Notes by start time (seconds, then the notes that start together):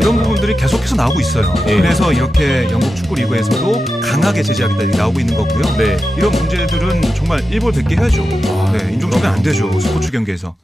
0.01 C#2 D#5, snare, hi-hat pedal, ride
0.24 C#5, ride
0.35 C2 C5, ride
0.60 ride
0.71 B1, snare, hi-hat pedal, ride
0.94 ride
1.07 D#2 C#5, ride
1.29 ride
1.42 C2 D#5, hi-hat pedal
1.54 snare
1.64 C2, snare
1.76 C#2 C#5, high tom
1.89 snare
2.01 snare
2.11 D#2, snare, hi-hat pedal
2.34 D#2 C#5, kick, crash
2.46 F2 C5
2.69 ride
2.81 G2, snare, hi-hat pedal, ride
2.94 F2
3.04 D#2, ride
3.16 G#2 C#5, ride
3.38 ride
3.51 C3, snare, hi-hat pedal, ride
3.56 D#5
3.73 ride
3.86 A#2 D5, ride
4.09 snare, ride
4.22 G#2, snare, hi-hat pedal, ride
4.44 D5, ride
4.57 G2, ride
4.61 C#5
4.80 ride
4.93 F2, snare, hi-hat pedal, ride
5.15 ride
5.28 D#2 C#5, ride
5.50 ride
5.63 C#2 D#5, snare, hi-hat pedal, ride
5.85 ride
5.97 C2, ride
6.02 C#5
6.21 snare, ride
6.32 A#1, snare, hi-hat pedal, ride
6.55 C#5, ride
6.67 G#1, ride
6.71 C5
6.90 ride
7.03 G1, snare, hi-hat pedal, ride
7.26 ride
7.38 A#1, ride
7.61 ride
7.73 D2, hi-hat pedal
7.86 floor tom
7.97 floor tom
8.08 D#2, kick, crash
8.13 G4
8.30 F#4, ride
8.43 G2, snare, hi-hat pedal, ride
8.66 ride
8.79 G#2, ride
9.02 ride
9.14 F#2, snare, hi-hat pedal, ride
9.37 ride
9.49 G2, ride
9.53 G4
9.72 F#4, ride
9.84 D#2, snare, hi-hat pedal, ride
10.07 ride